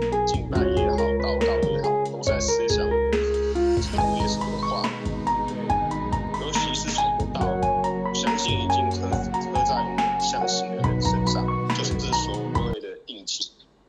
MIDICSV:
0, 0, Header, 1, 8, 480
1, 0, Start_track
1, 0, Tempo, 428571
1, 622, Time_signature, 4, 2, 24, 8
1, 14263, End_track
2, 0, Start_track
2, 0, Title_t, "Clean electric guitar"
2, 0, Program_c, 0, 27
2, 0, Note_on_c, 0, 70, 81
2, 112, Note_off_c, 0, 70, 0
2, 141, Note_on_c, 0, 68, 74
2, 347, Note_off_c, 0, 68, 0
2, 620, Note_on_c, 0, 66, 90
2, 827, Note_off_c, 0, 66, 0
2, 859, Note_on_c, 0, 68, 83
2, 1067, Note_off_c, 0, 68, 0
2, 1100, Note_on_c, 0, 70, 89
2, 1307, Note_off_c, 0, 70, 0
2, 1340, Note_on_c, 0, 71, 82
2, 1547, Note_off_c, 0, 71, 0
2, 1579, Note_on_c, 0, 70, 96
2, 2031, Note_off_c, 0, 70, 0
2, 2060, Note_on_c, 0, 68, 86
2, 2267, Note_off_c, 0, 68, 0
2, 2539, Note_on_c, 0, 73, 88
2, 2747, Note_off_c, 0, 73, 0
2, 2781, Note_on_c, 0, 70, 81
2, 2987, Note_off_c, 0, 70, 0
2, 3019, Note_on_c, 0, 68, 84
2, 3227, Note_off_c, 0, 68, 0
2, 3261, Note_on_c, 0, 70, 83
2, 3467, Note_off_c, 0, 70, 0
2, 3500, Note_on_c, 0, 68, 86
2, 3952, Note_off_c, 0, 68, 0
2, 3979, Note_on_c, 0, 65, 72
2, 4186, Note_off_c, 0, 65, 0
2, 4460, Note_on_c, 0, 80, 95
2, 4667, Note_off_c, 0, 80, 0
2, 4701, Note_on_c, 0, 82, 83
2, 4907, Note_off_c, 0, 82, 0
2, 4942, Note_on_c, 0, 83, 80
2, 5148, Note_off_c, 0, 83, 0
2, 5181, Note_on_c, 0, 85, 82
2, 5387, Note_off_c, 0, 85, 0
2, 5422, Note_on_c, 0, 83, 94
2, 5873, Note_off_c, 0, 83, 0
2, 5901, Note_on_c, 0, 82, 84
2, 6107, Note_off_c, 0, 82, 0
2, 6380, Note_on_c, 0, 80, 86
2, 6587, Note_off_c, 0, 80, 0
2, 6622, Note_on_c, 0, 83, 85
2, 6828, Note_off_c, 0, 83, 0
2, 6860, Note_on_c, 0, 82, 78
2, 7067, Note_off_c, 0, 82, 0
2, 7100, Note_on_c, 0, 83, 84
2, 7307, Note_off_c, 0, 83, 0
2, 7340, Note_on_c, 0, 82, 92
2, 7792, Note_off_c, 0, 82, 0
2, 7821, Note_on_c, 0, 80, 83
2, 8027, Note_off_c, 0, 80, 0
2, 8300, Note_on_c, 0, 78, 96
2, 8507, Note_off_c, 0, 78, 0
2, 8540, Note_on_c, 0, 80, 84
2, 8747, Note_off_c, 0, 80, 0
2, 8780, Note_on_c, 0, 82, 86
2, 8987, Note_off_c, 0, 82, 0
2, 9021, Note_on_c, 0, 83, 83
2, 9227, Note_off_c, 0, 83, 0
2, 9261, Note_on_c, 0, 82, 93
2, 9712, Note_off_c, 0, 82, 0
2, 9740, Note_on_c, 0, 80, 96
2, 9947, Note_off_c, 0, 80, 0
2, 10220, Note_on_c, 0, 78, 91
2, 10427, Note_off_c, 0, 78, 0
2, 10460, Note_on_c, 0, 82, 82
2, 10667, Note_off_c, 0, 82, 0
2, 10700, Note_on_c, 0, 80, 88
2, 10907, Note_off_c, 0, 80, 0
2, 10941, Note_on_c, 0, 82, 86
2, 11147, Note_off_c, 0, 82, 0
2, 11181, Note_on_c, 0, 80, 81
2, 11632, Note_off_c, 0, 80, 0
2, 11662, Note_on_c, 0, 78, 78
2, 11868, Note_off_c, 0, 78, 0
2, 12141, Note_on_c, 0, 83, 91
2, 12348, Note_off_c, 0, 83, 0
2, 12380, Note_on_c, 0, 82, 85
2, 12587, Note_off_c, 0, 82, 0
2, 12621, Note_on_c, 0, 83, 85
2, 12828, Note_off_c, 0, 83, 0
2, 12860, Note_on_c, 0, 85, 83
2, 13067, Note_off_c, 0, 85, 0
2, 13099, Note_on_c, 0, 83, 96
2, 13551, Note_off_c, 0, 83, 0
2, 13580, Note_on_c, 0, 82, 87
2, 13787, Note_off_c, 0, 82, 0
2, 14061, Note_on_c, 0, 83, 87
2, 14263, Note_off_c, 0, 83, 0
2, 14263, End_track
3, 0, Start_track
3, 0, Title_t, "Tine electric piano"
3, 0, Program_c, 1, 4
3, 0, Control_c, 1, 64, 127
3, 0, Note_on_c, 1, 47, 73
3, 0, Note_on_c, 1, 54, 66
3, 0, Note_on_c, 1, 59, 76
3, 0, Note_on_c, 1, 63, 64
3, 545, Note_off_c, 1, 47, 0
3, 564, Note_on_c, 1, 49, 65
3, 565, Note_off_c, 1, 54, 0
3, 585, Note_off_c, 1, 63, 0
3, 603, Note_on_c, 1, 56, 67
3, 605, Note_off_c, 1, 59, 0
3, 635, Control_c, 1, 64, 0
3, 644, Note_on_c, 1, 65, 69
3, 684, Note_on_c, 1, 73, 75
3, 820, Control_c, 1, 64, 127
3, 4388, Note_off_c, 1, 49, 0
3, 4390, Note_off_c, 1, 56, 0
3, 4404, Note_on_c, 1, 56, 73
3, 4428, Note_off_c, 1, 65, 0
3, 4444, Note_on_c, 1, 68, 66
3, 4448, Note_off_c, 1, 73, 0
3, 4475, Control_c, 1, 64, 0
3, 4483, Note_on_c, 1, 71, 63
3, 4524, Note_on_c, 1, 75, 81
3, 4684, Control_c, 1, 64, 127
3, 8228, Note_off_c, 1, 56, 0
3, 8242, Note_on_c, 1, 54, 71
3, 8248, Note_off_c, 1, 68, 0
3, 8267, Note_off_c, 1, 71, 0
3, 8282, Note_on_c, 1, 66, 66
3, 8288, Note_off_c, 1, 75, 0
3, 8314, Control_c, 1, 64, 0
3, 8322, Note_on_c, 1, 70, 68
3, 8362, Note_on_c, 1, 73, 77
3, 8492, Control_c, 1, 64, 127
3, 11587, Note_off_c, 1, 54, 0
3, 11607, Note_off_c, 1, 66, 0
3, 11627, Note_off_c, 1, 70, 0
3, 11630, Note_on_c, 1, 54, 49
3, 11647, Note_off_c, 1, 73, 0
3, 11649, Note_on_c, 1, 66, 47
3, 11669, Note_on_c, 1, 70, 49
3, 11690, Note_on_c, 1, 73, 57
3, 12078, Note_on_c, 1, 47, 72
3, 12104, Note_off_c, 1, 54, 0
3, 12118, Note_on_c, 1, 54, 68
3, 12135, Note_off_c, 1, 66, 0
3, 12145, Note_off_c, 1, 70, 0
3, 12155, Note_off_c, 1, 73, 0
3, 12157, Control_c, 1, 64, 0
3, 12158, Note_on_c, 1, 63, 66
3, 12197, Note_on_c, 1, 71, 76
3, 12373, Control_c, 1, 64, 127
3, 14263, Note_off_c, 1, 47, 0
3, 14263, Note_off_c, 1, 54, 0
3, 14263, Note_off_c, 1, 63, 0
3, 14263, Note_off_c, 1, 71, 0
3, 14263, End_track
4, 0, Start_track
4, 0, Title_t, "String section"
4, 0, Program_c, 2, 48
4, 4461, Note_on_c, 2, 47, 80
4, 4461, Note_on_c, 2, 51, 74
4, 4461, Note_on_c, 2, 56, 76
4, 4462, Note_on_c, 2, 63, 91
4, 8263, Note_off_c, 2, 47, 0
4, 8263, Note_off_c, 2, 51, 0
4, 8263, Note_off_c, 2, 56, 0
4, 8263, Note_off_c, 2, 63, 0
4, 8301, Note_on_c, 2, 49, 82
4, 8301, Note_on_c, 2, 54, 74
4, 8301, Note_on_c, 2, 58, 74
4, 8301, Note_on_c, 2, 66, 86
4, 12103, Note_off_c, 2, 49, 0
4, 12103, Note_off_c, 2, 54, 0
4, 12103, Note_off_c, 2, 58, 0
4, 12140, Note_on_c, 2, 51, 80
4, 12140, Note_on_c, 2, 59, 74
4, 12141, Note_on_c, 2, 54, 74
4, 14263, Note_off_c, 2, 51, 0
4, 14263, Note_off_c, 2, 54, 0
4, 14263, Note_off_c, 2, 59, 0
4, 14263, Note_off_c, 2, 66, 0
4, 14263, End_track
5, 0, Start_track
5, 0, Title_t, "808-style bass"
5, 0, Program_c, 3, 38
5, 0, Note_on_c, 3, 35, 106
5, 336, Note_off_c, 3, 35, 0
5, 380, Note_on_c, 3, 35, 106
5, 611, Note_off_c, 3, 35, 0
5, 621, Note_on_c, 3, 37, 111
5, 851, Note_off_c, 3, 37, 0
5, 861, Note_on_c, 3, 37, 105
5, 1783, Note_off_c, 3, 37, 0
5, 1820, Note_on_c, 3, 49, 103
5, 2512, Note_off_c, 3, 49, 0
5, 2541, Note_on_c, 3, 37, 111
5, 2771, Note_off_c, 3, 37, 0
5, 3022, Note_on_c, 3, 37, 106
5, 4176, Note_off_c, 3, 37, 0
5, 4221, Note_on_c, 3, 37, 110
5, 4451, Note_off_c, 3, 37, 0
5, 4461, Note_on_c, 3, 32, 116
5, 4692, Note_off_c, 3, 32, 0
5, 4702, Note_on_c, 3, 32, 105
5, 5277, Note_off_c, 3, 32, 0
5, 5661, Note_on_c, 3, 32, 104
5, 6122, Note_off_c, 3, 32, 0
5, 6381, Note_on_c, 3, 32, 108
5, 6741, Note_on_c, 3, 35, 105
5, 6758, Note_off_c, 3, 32, 0
5, 6855, Note_off_c, 3, 35, 0
5, 6862, Note_on_c, 3, 32, 106
5, 8017, Note_off_c, 3, 32, 0
5, 8061, Note_on_c, 3, 32, 107
5, 8291, Note_off_c, 3, 32, 0
5, 8301, Note_on_c, 3, 30, 114
5, 8531, Note_off_c, 3, 30, 0
5, 8541, Note_on_c, 3, 30, 107
5, 9463, Note_off_c, 3, 30, 0
5, 9501, Note_on_c, 3, 42, 106
5, 10192, Note_off_c, 3, 42, 0
5, 10221, Note_on_c, 3, 30, 115
5, 10451, Note_off_c, 3, 30, 0
5, 10701, Note_on_c, 3, 30, 107
5, 11623, Note_off_c, 3, 30, 0
5, 12141, Note_on_c, 3, 35, 112
5, 12371, Note_off_c, 3, 35, 0
5, 12381, Note_on_c, 3, 35, 106
5, 12957, Note_off_c, 3, 35, 0
5, 13340, Note_on_c, 3, 35, 107
5, 13801, Note_off_c, 3, 35, 0
5, 14060, Note_on_c, 3, 35, 110
5, 14263, Note_off_c, 3, 35, 0
5, 14263, End_track
6, 0, Start_track
6, 0, Title_t, "Downlifter"
6, 0, Program_c, 4, 103
6, 4461, Note_on_c, 4, 60, 91
6, 8301, Note_off_c, 4, 60, 0
6, 14263, End_track
7, 0, Start_track
7, 0, Title_t, "Reverse cymbal"
7, 0, Program_c, 5, 119
7, 3501, Note_on_c, 5, 60, 81
7, 4461, Note_off_c, 5, 60, 0
7, 14263, End_track
8, 0, Start_track
8, 0, Title_t, "Drums"
8, 20, Note_on_c, 9, 38, 68
8, 132, Note_off_c, 9, 38, 0
8, 141, Note_on_c, 9, 42, 64
8, 253, Note_off_c, 9, 42, 0
8, 380, Note_on_c, 9, 36, 99
8, 381, Note_on_c, 9, 42, 75
8, 492, Note_off_c, 9, 36, 0
8, 493, Note_off_c, 9, 42, 0
8, 621, Note_on_c, 9, 36, 125
8, 621, Note_on_c, 9, 42, 85
8, 733, Note_off_c, 9, 36, 0
8, 733, Note_off_c, 9, 42, 0
8, 861, Note_on_c, 9, 36, 104
8, 861, Note_on_c, 9, 42, 78
8, 973, Note_off_c, 9, 36, 0
8, 973, Note_off_c, 9, 42, 0
8, 1101, Note_on_c, 9, 42, 91
8, 1213, Note_off_c, 9, 42, 0
8, 1580, Note_on_c, 9, 26, 96
8, 1580, Note_on_c, 9, 38, 122
8, 1581, Note_on_c, 9, 42, 87
8, 1692, Note_off_c, 9, 26, 0
8, 1692, Note_off_c, 9, 38, 0
8, 1693, Note_off_c, 9, 42, 0
8, 1820, Note_on_c, 9, 36, 89
8, 1821, Note_on_c, 9, 42, 83
8, 1932, Note_off_c, 9, 36, 0
8, 1933, Note_off_c, 9, 42, 0
8, 2061, Note_on_c, 9, 42, 66
8, 2173, Note_off_c, 9, 42, 0
8, 2301, Note_on_c, 9, 42, 73
8, 2413, Note_off_c, 9, 42, 0
8, 2541, Note_on_c, 9, 36, 122
8, 2541, Note_on_c, 9, 42, 82
8, 2653, Note_off_c, 9, 36, 0
8, 2653, Note_off_c, 9, 42, 0
8, 2781, Note_on_c, 9, 42, 79
8, 2893, Note_off_c, 9, 42, 0
8, 3021, Note_on_c, 9, 36, 99
8, 3021, Note_on_c, 9, 42, 95
8, 3133, Note_off_c, 9, 36, 0
8, 3133, Note_off_c, 9, 42, 0
8, 3500, Note_on_c, 9, 38, 123
8, 3501, Note_on_c, 9, 26, 95
8, 3502, Note_on_c, 9, 42, 89
8, 3612, Note_off_c, 9, 38, 0
8, 3613, Note_off_c, 9, 26, 0
8, 3614, Note_off_c, 9, 42, 0
8, 3741, Note_on_c, 9, 42, 79
8, 3853, Note_off_c, 9, 42, 0
8, 3982, Note_on_c, 9, 42, 64
8, 4094, Note_off_c, 9, 42, 0
8, 4221, Note_on_c, 9, 36, 96
8, 4222, Note_on_c, 9, 42, 46
8, 4222, Note_on_c, 9, 46, 59
8, 4282, Note_off_c, 9, 42, 0
8, 4282, Note_on_c, 9, 42, 58
8, 4333, Note_off_c, 9, 36, 0
8, 4334, Note_off_c, 9, 46, 0
8, 4342, Note_off_c, 9, 42, 0
8, 4342, Note_on_c, 9, 42, 65
8, 4402, Note_off_c, 9, 42, 0
8, 4402, Note_on_c, 9, 42, 79
8, 4461, Note_on_c, 9, 36, 126
8, 4462, Note_off_c, 9, 42, 0
8, 4462, Note_on_c, 9, 42, 81
8, 4462, Note_on_c, 9, 49, 105
8, 4573, Note_off_c, 9, 36, 0
8, 4574, Note_off_c, 9, 42, 0
8, 4574, Note_off_c, 9, 49, 0
8, 4702, Note_on_c, 9, 36, 100
8, 4702, Note_on_c, 9, 42, 83
8, 4814, Note_off_c, 9, 36, 0
8, 4814, Note_off_c, 9, 42, 0
8, 4942, Note_on_c, 9, 42, 95
8, 5054, Note_off_c, 9, 42, 0
8, 5420, Note_on_c, 9, 26, 97
8, 5420, Note_on_c, 9, 38, 122
8, 5422, Note_on_c, 9, 42, 92
8, 5532, Note_off_c, 9, 26, 0
8, 5532, Note_off_c, 9, 38, 0
8, 5534, Note_off_c, 9, 42, 0
8, 5661, Note_on_c, 9, 36, 97
8, 5662, Note_on_c, 9, 42, 85
8, 5773, Note_off_c, 9, 36, 0
8, 5774, Note_off_c, 9, 42, 0
8, 5902, Note_on_c, 9, 42, 63
8, 6014, Note_off_c, 9, 42, 0
8, 6141, Note_on_c, 9, 42, 77
8, 6253, Note_off_c, 9, 42, 0
8, 6381, Note_on_c, 9, 36, 123
8, 6381, Note_on_c, 9, 42, 84
8, 6493, Note_off_c, 9, 36, 0
8, 6493, Note_off_c, 9, 42, 0
8, 6621, Note_on_c, 9, 42, 82
8, 6733, Note_off_c, 9, 42, 0
8, 6861, Note_on_c, 9, 36, 99
8, 6861, Note_on_c, 9, 42, 97
8, 6973, Note_off_c, 9, 36, 0
8, 6973, Note_off_c, 9, 42, 0
8, 7101, Note_on_c, 9, 46, 62
8, 7213, Note_off_c, 9, 46, 0
8, 7340, Note_on_c, 9, 26, 100
8, 7340, Note_on_c, 9, 38, 127
8, 7341, Note_on_c, 9, 42, 93
8, 7452, Note_off_c, 9, 26, 0
8, 7452, Note_off_c, 9, 38, 0
8, 7453, Note_off_c, 9, 42, 0
8, 7581, Note_on_c, 9, 42, 83
8, 7693, Note_off_c, 9, 42, 0
8, 7700, Note_on_c, 9, 38, 72
8, 7812, Note_off_c, 9, 38, 0
8, 7821, Note_on_c, 9, 42, 66
8, 7933, Note_off_c, 9, 42, 0
8, 8061, Note_on_c, 9, 36, 101
8, 8061, Note_on_c, 9, 42, 78
8, 8173, Note_off_c, 9, 36, 0
8, 8173, Note_off_c, 9, 42, 0
8, 8301, Note_on_c, 9, 36, 127
8, 8301, Note_on_c, 9, 42, 88
8, 8413, Note_off_c, 9, 36, 0
8, 8413, Note_off_c, 9, 42, 0
8, 8541, Note_on_c, 9, 36, 103
8, 8541, Note_on_c, 9, 42, 85
8, 8653, Note_off_c, 9, 36, 0
8, 8653, Note_off_c, 9, 42, 0
8, 8780, Note_on_c, 9, 42, 100
8, 8892, Note_off_c, 9, 42, 0
8, 9260, Note_on_c, 9, 26, 101
8, 9260, Note_on_c, 9, 38, 127
8, 9261, Note_on_c, 9, 42, 88
8, 9372, Note_off_c, 9, 26, 0
8, 9372, Note_off_c, 9, 38, 0
8, 9373, Note_off_c, 9, 42, 0
8, 9501, Note_on_c, 9, 36, 91
8, 9501, Note_on_c, 9, 42, 86
8, 9613, Note_off_c, 9, 36, 0
8, 9613, Note_off_c, 9, 42, 0
8, 9741, Note_on_c, 9, 42, 67
8, 9853, Note_off_c, 9, 42, 0
8, 9981, Note_on_c, 9, 42, 75
8, 10093, Note_off_c, 9, 42, 0
8, 10221, Note_on_c, 9, 36, 127
8, 10221, Note_on_c, 9, 42, 85
8, 10333, Note_off_c, 9, 36, 0
8, 10333, Note_off_c, 9, 42, 0
8, 10461, Note_on_c, 9, 42, 82
8, 10573, Note_off_c, 9, 42, 0
8, 10700, Note_on_c, 9, 42, 96
8, 10701, Note_on_c, 9, 36, 98
8, 10812, Note_off_c, 9, 42, 0
8, 10813, Note_off_c, 9, 36, 0
8, 11179, Note_on_c, 9, 26, 102
8, 11179, Note_on_c, 9, 38, 126
8, 11180, Note_on_c, 9, 42, 91
8, 11291, Note_off_c, 9, 26, 0
8, 11291, Note_off_c, 9, 38, 0
8, 11292, Note_off_c, 9, 42, 0
8, 11421, Note_on_c, 9, 42, 79
8, 11533, Note_off_c, 9, 42, 0
8, 12141, Note_on_c, 9, 36, 127
8, 12141, Note_on_c, 9, 42, 83
8, 12253, Note_off_c, 9, 36, 0
8, 12253, Note_off_c, 9, 42, 0
8, 12380, Note_on_c, 9, 42, 81
8, 12381, Note_on_c, 9, 36, 101
8, 12492, Note_off_c, 9, 42, 0
8, 12493, Note_off_c, 9, 36, 0
8, 12620, Note_on_c, 9, 42, 97
8, 12732, Note_off_c, 9, 42, 0
8, 13099, Note_on_c, 9, 26, 99
8, 13099, Note_on_c, 9, 38, 126
8, 13100, Note_on_c, 9, 42, 87
8, 13211, Note_off_c, 9, 26, 0
8, 13211, Note_off_c, 9, 38, 0
8, 13212, Note_off_c, 9, 42, 0
8, 13340, Note_on_c, 9, 36, 92
8, 13340, Note_on_c, 9, 42, 84
8, 13452, Note_off_c, 9, 36, 0
8, 13452, Note_off_c, 9, 42, 0
8, 13580, Note_on_c, 9, 42, 66
8, 13692, Note_off_c, 9, 42, 0
8, 13820, Note_on_c, 9, 42, 79
8, 13932, Note_off_c, 9, 42, 0
8, 14060, Note_on_c, 9, 36, 127
8, 14060, Note_on_c, 9, 42, 85
8, 14172, Note_off_c, 9, 36, 0
8, 14172, Note_off_c, 9, 42, 0
8, 14263, End_track
0, 0, End_of_file